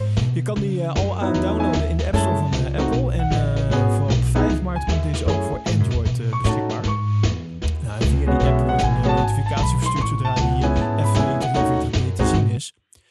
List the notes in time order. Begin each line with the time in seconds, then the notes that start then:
Already playing: G#2
0.16 B2, snare, hi-hat pedal
0.56 C#3, brush sweep, snare
0.95 F#2, snare, hi-hat pedal
1.21 F#3 B3 D#4 E4
1.34 E2, brush sweep, snare
1.59 F#3 B3 D#4 E4 G#5
1.73 D#2 E5, snare, hi-hat pedal
1.99 snare
2.13 F#2 G#3 A3 C#4 E4 A5, brush sweep, snare
2.52 C#2, snare, hi-hat pedal
2.78 A3 C4 D#4 F#4, snare
2.91 B1, brush sweep, snare
3.19 F#5
3.30 A1, snare, hi-hat pedal
3.35 D#5
3.56 snare
3.70 G#1 B3 C#4 F#4 G#4 G#5, brush sweep, snare
4.08 B1, snare, hi-hat pedal
4.35 B3 D#4 E4 G#4, snare
4.48 C#2, brush sweep, snare
4.76 G#5
4.87 D#2 E5, snare, hi-hat pedal
5.14 snare
5.26 F#2 A3 C#4 E4 G#4, brush sweep, snare
5.30 G#5
5.52 muted upright bass stroke
5.66 G#2, snare, hi-hat pedal
5.80 F#2
5.91 E2, snare
6.05 B2, brush sweep, snare
6.33 C#6
6.44 A2 A3 C#4 D#4 F#4, snare, hi-hat pedal
6.49 A5
6.69 snare
6.83 G#2, brush sweep, snare
6.88 C#6
7.23 E2, snare, hi-hat pedal
7.62 D#2, brush sweep, snare
8.01 C#2, snare, hi-hat pedal
8.27 G#3 B3 C#4 F#4
8.40 B1, brush sweep, snare
8.45 E5
8.69 F#5
8.78 A1 G5, snare, hi-hat pedal
8.84 G#5
9.03 G#3 B3 C#4 F#4, snare
9.09 A5
9.17 G#1, brush sweep, snare
9.24 G#5
9.46 A5
9.57 B1, snare, hi-hat pedal
9.61 B5
9.82 C6, snare
9.96 A1, brush sweep, snare
10.01 C#6
10.25 A5
10.36 C#2, snare, hi-hat pedal
10.41 F#5
10.61 G#3 B3 C#4 E4 G#5, snare
10.76 G#2, brush sweep, snare
10.81 A5
11.04 B5
11.14 E2 G#3 B3 C#4 E4, snare, hi-hat pedal
11.20 G#5
11.40 F#5, muted upright bass stroke, snare
11.54 D#2 A3 C#4 D#4 F#4, brush sweep, snare
11.93 F#2, snare, hi-hat pedal
12.19 G#3 C4 D#4 F#4, kick, snare
12.33 G#2, brush sweep, snare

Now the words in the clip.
Je kan die uh, al downloaden in de App Store van Apple. En voor op 5 maart komt deze ook voor Android beschikbaar. Nou, via die app wordt een uh, notificatie verstuurd zodra die uh, FW43B te zien is.